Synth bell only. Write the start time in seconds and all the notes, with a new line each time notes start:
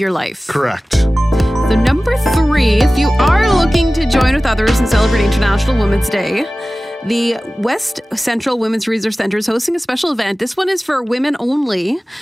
1.17 C6
1.55 C6
2.26 A5
2.34 A5
2.81 F#5
2.96 F#5
3.04 A5
3.20 A5
3.43 F#5
3.51 F#5
3.74 E5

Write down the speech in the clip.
your life. Correct. So, number three, if you are looking to join with others and celebrate International Women's Day, the West Central Women's Resource Center is hosting a special event. This one is for women only.